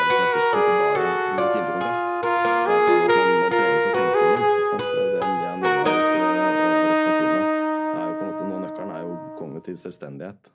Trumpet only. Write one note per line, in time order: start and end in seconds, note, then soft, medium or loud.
0.00 0.35 B4 loud
0.33 0.56 A#4 loud
0.54 0.98 G#4 loud
0.97 1.41 F#4 medium
1.40 2.22 F4 medium
2.23 2.68 F4 loud
2.67 3.08 G#4 loud
3.08 3.48 A#4 loud
3.51 3.96 A#4 loud
3.94 4.16 F#4 loud
4.15 4.36 G#4 loud
4.37 4.76 G#4 medium
5.62 5.83 F#4 loud
5.84 9.42 D#4 loud